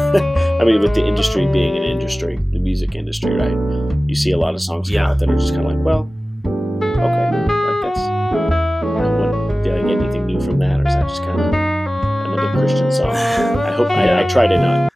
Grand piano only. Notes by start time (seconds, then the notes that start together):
3.22 F#3 A3 B3 D4 A4
5.26 F3 A3 C4 D4 A4
6.44 F3 A3 B3 D4 G4
7.29 E3 G#3 A3 C#4 G#4
8.31 E3 G#3 A3 C#4 G#4
8.81 E3 G#3 A3 C#4 G#4
9.82 F#3 G#3 B3 D#4 G#4
10.34 F3 G#3 B3 C#4 G#4
11.34 F#3 A#3 C#4 D#4 G#4
12.53 F#3 A#3 C#4 D#4 G#4
13.37 F#3 G#3 B3 D4 G#4
14.56 F3 G#3 B3 C#4 G#4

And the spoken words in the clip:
I mean, with the industry being an industry, the music industry, right? You see a lot of songs come out that are just kind of like, well, okay, like that's uh, what did I get anything new from that, or is that just kind of another Christian song? I hope yeah. I, I try to not